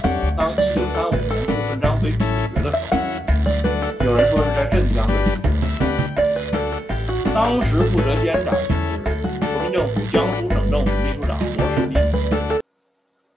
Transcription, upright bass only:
0.04 E2
0.22 D2
0.40 D2
1.12 A1
1.48 A1
1.84 A1
2.56 E2
2.93 E2
3.28 D2
4.00 A1
4.36 A1
4.72 G1
5.45 D2
5.81 D2
6.17 D2
6.90 A1
7.26 A1
7.62 A1
8.34 E2
8.70 E2
9.06 D2
9.78 A1
10.14 A1
10.50 G1
11.23 D2
11.59 D2
11.95 D2

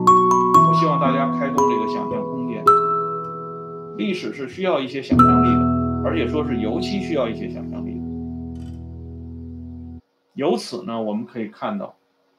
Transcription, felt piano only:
Already playing: B2 F#3 D#4
0.07 F#4
0.55 E3
1.05 B3
1.57 G#4
2.11 B4
2.66 G#4
5.11 E2 B2
5.18 B3 G#4
5.25 E5 F#5

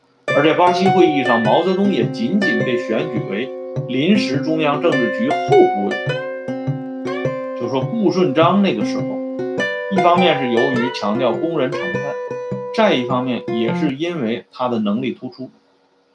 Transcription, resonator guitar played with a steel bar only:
0.28 D5
0.67 F5
0.85 F#5
1.25 D5
1.45 C5
2.42 D5
4.92 D5
5.30 F5
5.52 F#5
5.91 D5
6.09 C5
7.07 D5
9.60 D5
9.98 F5
10.18 G5
10.57 D5
10.76 B4
11.72 D5

